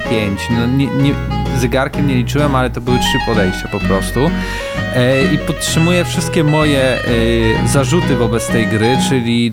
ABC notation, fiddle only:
X:1
M:4/4
L:1/8
Q:"Swing" 1/4=128
K:B
V:1 name="Fiddle"
c A G B c G z2 | z4 (3g a g f e | d F A c d e (3d c d | e G B e (3d e d c A |
G A B c d g z2 |]